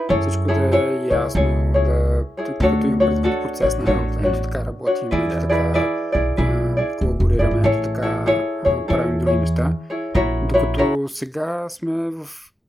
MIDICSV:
0, 0, Header, 1, 3, 480
1, 0, Start_track
1, 0, Tempo, 627615
1, 79, Time_signature, 4, 2, 24, 8
1, 8376, End_track
2, 0, Start_track
2, 0, Title_t, "Ukulele"
2, 0, Program_c, 0, 24
2, 67, Note_on_c, 0, 69, 69
2, 68, Note_on_c, 0, 64, 81
2, 76, Note_on_c, 0, 68, 79
2, 77, Note_on_c, 0, 73, 85
2, 360, Note_off_c, 0, 73, 0
2, 363, Note_off_c, 0, 68, 0
2, 366, Note_off_c, 0, 69, 0
2, 368, Note_off_c, 0, 64, 0
2, 369, Note_on_c, 0, 73, 71
2, 373, Note_on_c, 0, 68, 74
2, 378, Note_on_c, 0, 64, 64
2, 380, Note_on_c, 0, 69, 56
2, 539, Note_off_c, 0, 69, 0
2, 544, Note_off_c, 0, 64, 0
2, 546, Note_off_c, 0, 68, 0
2, 548, Note_off_c, 0, 73, 0
2, 548, Note_on_c, 0, 69, 84
2, 554, Note_on_c, 0, 64, 81
2, 555, Note_on_c, 0, 68, 84
2, 557, Note_on_c, 0, 73, 93
2, 834, Note_off_c, 0, 73, 0
2, 840, Note_off_c, 0, 69, 0
2, 843, Note_on_c, 0, 73, 56
2, 845, Note_off_c, 0, 68, 0
2, 850, Note_off_c, 0, 64, 0
2, 854, Note_on_c, 0, 68, 56
2, 859, Note_on_c, 0, 64, 49
2, 1028, Note_off_c, 0, 73, 0
2, 1029, Note_off_c, 0, 64, 0
2, 1031, Note_off_c, 0, 68, 0
2, 1031, Note_on_c, 0, 69, 62
2, 1039, Note_on_c, 0, 64, 62
2, 1040, Note_on_c, 0, 68, 74
2, 1048, Note_on_c, 0, 73, 73
2, 1323, Note_off_c, 0, 73, 0
2, 1329, Note_off_c, 0, 69, 0
2, 1332, Note_off_c, 0, 64, 0
2, 1333, Note_off_c, 0, 68, 0
2, 1333, Note_on_c, 0, 73, 57
2, 1343, Note_on_c, 0, 68, 56
2, 1346, Note_on_c, 0, 64, 48
2, 1814, Note_off_c, 0, 68, 0
2, 1815, Note_off_c, 0, 73, 0
2, 1815, Note_on_c, 0, 73, 53
2, 1818, Note_off_c, 0, 64, 0
2, 1823, Note_on_c, 0, 68, 52
2, 1831, Note_on_c, 0, 64, 47
2, 1998, Note_off_c, 0, 73, 0
2, 2001, Note_on_c, 0, 69, 80
2, 2002, Note_off_c, 0, 68, 0
2, 2004, Note_off_c, 0, 64, 0
2, 2007, Note_on_c, 0, 62, 79
2, 2010, Note_on_c, 0, 66, 91
2, 2015, Note_on_c, 0, 73, 80
2, 2286, Note_off_c, 0, 73, 0
2, 2293, Note_off_c, 0, 62, 0
2, 2293, Note_off_c, 0, 66, 0
2, 2293, Note_off_c, 0, 69, 0
2, 2295, Note_on_c, 0, 73, 67
2, 2302, Note_on_c, 0, 62, 57
2, 2302, Note_on_c, 0, 66, 63
2, 2310, Note_on_c, 0, 69, 64
2, 2468, Note_off_c, 0, 62, 0
2, 2468, Note_off_c, 0, 69, 0
2, 2474, Note_off_c, 0, 66, 0
2, 2477, Note_on_c, 0, 62, 81
2, 2477, Note_on_c, 0, 69, 83
2, 2478, Note_off_c, 0, 73, 0
2, 2483, Note_on_c, 0, 66, 83
2, 2487, Note_on_c, 0, 73, 96
2, 2760, Note_off_c, 0, 73, 0
2, 2765, Note_off_c, 0, 66, 0
2, 2769, Note_on_c, 0, 73, 57
2, 2771, Note_off_c, 0, 62, 0
2, 2771, Note_off_c, 0, 69, 0
2, 2774, Note_on_c, 0, 66, 49
2, 2784, Note_on_c, 0, 62, 49
2, 2944, Note_off_c, 0, 62, 0
2, 2948, Note_on_c, 0, 69, 64
2, 2949, Note_off_c, 0, 66, 0
2, 2952, Note_off_c, 0, 73, 0
2, 2953, Note_on_c, 0, 62, 66
2, 2958, Note_on_c, 0, 66, 78
2, 2961, Note_on_c, 0, 73, 75
2, 3232, Note_off_c, 0, 73, 0
2, 3241, Note_off_c, 0, 66, 0
2, 3241, Note_on_c, 0, 73, 49
2, 3247, Note_off_c, 0, 69, 0
2, 3249, Note_off_c, 0, 62, 0
2, 3250, Note_on_c, 0, 66, 54
2, 3257, Note_on_c, 0, 62, 52
2, 3711, Note_off_c, 0, 73, 0
2, 3719, Note_off_c, 0, 66, 0
2, 3721, Note_on_c, 0, 73, 57
2, 3728, Note_on_c, 0, 66, 57
2, 3731, Note_off_c, 0, 62, 0
2, 3734, Note_on_c, 0, 62, 44
2, 3908, Note_on_c, 0, 71, 78
2, 3910, Note_off_c, 0, 62, 0
2, 3911, Note_off_c, 0, 73, 0
2, 3913, Note_on_c, 0, 64, 78
2, 3915, Note_off_c, 0, 66, 0
2, 3920, Note_on_c, 0, 68, 91
2, 3920, Note_on_c, 0, 74, 85
2, 4193, Note_off_c, 0, 74, 0
2, 4199, Note_off_c, 0, 68, 0
2, 4202, Note_on_c, 0, 74, 64
2, 4203, Note_off_c, 0, 64, 0
2, 4208, Note_off_c, 0, 71, 0
2, 4208, Note_on_c, 0, 68, 64
2, 4212, Note_on_c, 0, 64, 64
2, 4217, Note_on_c, 0, 71, 63
2, 4381, Note_off_c, 0, 71, 0
2, 4387, Note_off_c, 0, 64, 0
2, 4388, Note_off_c, 0, 68, 0
2, 4390, Note_on_c, 0, 71, 83
2, 4392, Note_off_c, 0, 74, 0
2, 4396, Note_on_c, 0, 64, 89
2, 4397, Note_on_c, 0, 68, 83
2, 4400, Note_on_c, 0, 74, 92
2, 4674, Note_off_c, 0, 74, 0
2, 4683, Note_on_c, 0, 74, 65
2, 4684, Note_off_c, 0, 68, 0
2, 4688, Note_off_c, 0, 64, 0
2, 4689, Note_off_c, 0, 71, 0
2, 4693, Note_on_c, 0, 68, 53
2, 4697, Note_on_c, 0, 64, 47
2, 4869, Note_off_c, 0, 64, 0
2, 4872, Note_off_c, 0, 68, 0
2, 4873, Note_off_c, 0, 74, 0
2, 4873, Note_on_c, 0, 71, 61
2, 4879, Note_on_c, 0, 64, 66
2, 4882, Note_on_c, 0, 68, 70
2, 4888, Note_on_c, 0, 74, 73
2, 5167, Note_off_c, 0, 74, 0
2, 5171, Note_off_c, 0, 71, 0
2, 5174, Note_off_c, 0, 64, 0
2, 5175, Note_off_c, 0, 68, 0
2, 5176, Note_on_c, 0, 74, 51
2, 5189, Note_on_c, 0, 68, 54
2, 5193, Note_on_c, 0, 64, 49
2, 5642, Note_off_c, 0, 74, 0
2, 5651, Note_on_c, 0, 74, 56
2, 5655, Note_off_c, 0, 68, 0
2, 5658, Note_on_c, 0, 68, 50
2, 5665, Note_off_c, 0, 64, 0
2, 5668, Note_on_c, 0, 64, 43
2, 5833, Note_off_c, 0, 64, 0
2, 5838, Note_off_c, 0, 74, 0
2, 5841, Note_off_c, 0, 68, 0
2, 5841, Note_on_c, 0, 69, 78
2, 5842, Note_on_c, 0, 64, 79
2, 5850, Note_on_c, 0, 68, 79
2, 5853, Note_on_c, 0, 73, 90
2, 6127, Note_off_c, 0, 73, 0
2, 6129, Note_off_c, 0, 68, 0
2, 6136, Note_off_c, 0, 64, 0
2, 6136, Note_off_c, 0, 69, 0
2, 6136, Note_on_c, 0, 73, 65
2, 6138, Note_on_c, 0, 68, 63
2, 6144, Note_on_c, 0, 64, 55
2, 6148, Note_on_c, 0, 69, 55
2, 6308, Note_off_c, 0, 69, 0
2, 6314, Note_off_c, 0, 64, 0
2, 6316, Note_off_c, 0, 68, 0
2, 6317, Note_on_c, 0, 69, 85
2, 6320, Note_off_c, 0, 73, 0
2, 6323, Note_on_c, 0, 64, 81
2, 6325, Note_on_c, 0, 68, 77
2, 6329, Note_on_c, 0, 73, 101
2, 6605, Note_off_c, 0, 73, 0
2, 6611, Note_off_c, 0, 69, 0
2, 6613, Note_off_c, 0, 68, 0
2, 6614, Note_on_c, 0, 73, 64
2, 6617, Note_off_c, 0, 64, 0
2, 6622, Note_on_c, 0, 68, 53
2, 6632, Note_on_c, 0, 64, 47
2, 6787, Note_off_c, 0, 64, 0
2, 6789, Note_off_c, 0, 73, 0
2, 6790, Note_off_c, 0, 68, 0
2, 6792, Note_on_c, 0, 69, 72
2, 6796, Note_on_c, 0, 64, 71
2, 6799, Note_on_c, 0, 68, 75
2, 6806, Note_on_c, 0, 73, 69
2, 7076, Note_off_c, 0, 73, 0
2, 7082, Note_off_c, 0, 69, 0
2, 7085, Note_on_c, 0, 73, 54
2, 7089, Note_off_c, 0, 68, 0
2, 7094, Note_off_c, 0, 64, 0
2, 7098, Note_on_c, 0, 68, 46
2, 7102, Note_on_c, 0, 64, 48
2, 7567, Note_off_c, 0, 68, 0
2, 7571, Note_off_c, 0, 73, 0
2, 7571, Note_on_c, 0, 73, 56
2, 7576, Note_on_c, 0, 68, 53
2, 7581, Note_off_c, 0, 64, 0
2, 7584, Note_on_c, 0, 64, 46
2, 7756, Note_off_c, 0, 73, 0
2, 7758, Note_off_c, 0, 64, 0
2, 7759, Note_on_c, 0, 70, 77
2, 7761, Note_off_c, 0, 68, 0
2, 7768, Note_on_c, 0, 64, 81
2, 7769, Note_on_c, 0, 66, 84
2, 7773, Note_on_c, 0, 73, 91
2, 8050, Note_off_c, 0, 73, 0
2, 8054, Note_off_c, 0, 66, 0
2, 8055, Note_off_c, 0, 70, 0
2, 8058, Note_off_c, 0, 64, 0
2, 8059, Note_on_c, 0, 73, 73
2, 8063, Note_on_c, 0, 66, 68
2, 8067, Note_on_c, 0, 64, 61
2, 8071, Note_on_c, 0, 70, 49
2, 8235, Note_off_c, 0, 70, 0
2, 8240, Note_off_c, 0, 64, 0
2, 8243, Note_off_c, 0, 73, 0
2, 8244, Note_on_c, 0, 70, 82
2, 8245, Note_off_c, 0, 66, 0
2, 8249, Note_on_c, 0, 64, 89
2, 8253, Note_on_c, 0, 66, 96
2, 8254, Note_on_c, 0, 73, 93
2, 8376, Note_off_c, 0, 64, 0
2, 8376, Note_off_c, 0, 66, 0
2, 8376, Note_off_c, 0, 70, 0
2, 8376, Note_off_c, 0, 73, 0
2, 8376, End_track
3, 0, Start_track
3, 0, Title_t, "Upright bass"
3, 0, Program_c, 1, 32
3, 77, Note_on_c, 1, 42, 100
3, 581, Note_off_c, 1, 42, 0
3, 848, Note_on_c, 1, 37, 76
3, 969, Note_off_c, 1, 37, 0
3, 1031, Note_on_c, 1, 37, 97
3, 1656, Note_off_c, 1, 37, 0
3, 1989, Note_on_c, 1, 38, 106
3, 2495, Note_off_c, 1, 38, 0
3, 2769, Note_on_c, 1, 33, 79
3, 2890, Note_off_c, 1, 33, 0
3, 2955, Note_on_c, 1, 33, 92
3, 3580, Note_off_c, 1, 33, 0
3, 3917, Note_on_c, 1, 40, 93
3, 4421, Note_off_c, 1, 40, 0
3, 4702, Note_on_c, 1, 35, 80
3, 4819, Note_off_c, 1, 35, 0
3, 4880, Note_on_c, 1, 35, 92
3, 5192, Note_off_c, 1, 35, 0
3, 5363, Note_on_c, 1, 26, 83
3, 5494, Note_off_c, 1, 26, 0
3, 5507, Note_on_c, 1, 28, 92
3, 5639, Note_off_c, 1, 28, 0
3, 5655, Note_on_c, 1, 30, 87
3, 5738, Note_off_c, 1, 30, 0
3, 5745, Note_on_c, 1, 32, 77
3, 5829, Note_off_c, 1, 32, 0
3, 5842, Note_on_c, 1, 33, 107
3, 6346, Note_off_c, 1, 33, 0
3, 6622, Note_on_c, 1, 40, 76
3, 6740, Note_off_c, 1, 40, 0
3, 6807, Note_on_c, 1, 40, 94
3, 7429, Note_off_c, 1, 40, 0
3, 7763, Note_on_c, 1, 34, 107
3, 8267, Note_off_c, 1, 34, 0
3, 8376, End_track
0, 0, End_of_file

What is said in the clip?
всичко да е ясно, да, като имам преди като процес на работа. Ето така работим, ето yeah. така а, колаборираме, ето така а, правим други неща. Докато сега сме в...